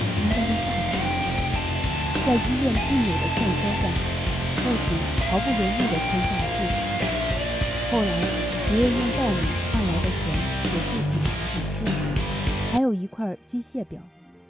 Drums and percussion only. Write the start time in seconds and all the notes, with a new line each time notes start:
0.01 mid tom
0.17 floor tom
0.31 kick, crash, splash
0.62 ride
0.92 snare, ride
1.23 ride
1.38 kick
1.54 kick, ride
1.84 kick, snare, ride
2.14 snare, ride
2.45 kick, ride
2.75 kick, ride
3.05 ride
3.36 snare, ride
3.52 snare
3.66 ride
3.81 kick
3.95 kick, ride
4.27 kick, snare, ride
4.57 snare, ride
4.88 kick, ride
5.18 kick, ride
5.48 ride
5.79 snare, ride
6.10 ride
6.24 kick
6.39 kick, ride
6.70 kick, snare, ride
7.01 snare, ride
7.31 kick, ride
7.61 kick, ride
7.92 ride
8.21 snare, ride
8.39 snare
8.52 ride
8.67 kick
8.82 kick, snare
8.99 snare
9.29 mid tom
9.43 kick
9.74 kick
9.89 floor tom
10.04 kick, open hi-hat
10.34 kick
10.63 snare, open hi-hat
11.11 snare
11.25 kick, open hi-hat
11.85 snare, open hi-hat
12.16 kick
12.47 kick, open hi-hat